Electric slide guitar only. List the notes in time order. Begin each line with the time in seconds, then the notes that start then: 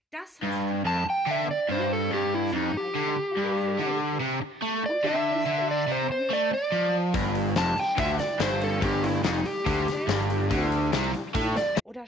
0.87 A5
1.10 G5
1.31 E5
1.51 D5
1.71 C5
1.93 A4
2.14 G4
2.35 E4
2.56 D#4
2.77 G4
4.86 D5
5.07 E5
5.71 D5
5.92 C5
6.12 C5
6.33 D5
6.54 D5
7.58 A5
7.79 G5
7.99 E5
8.20 D5
8.43 C5
8.64 A4
8.84 G4
9.03 E4
9.25 D#4
9.46 G4
11.57 D5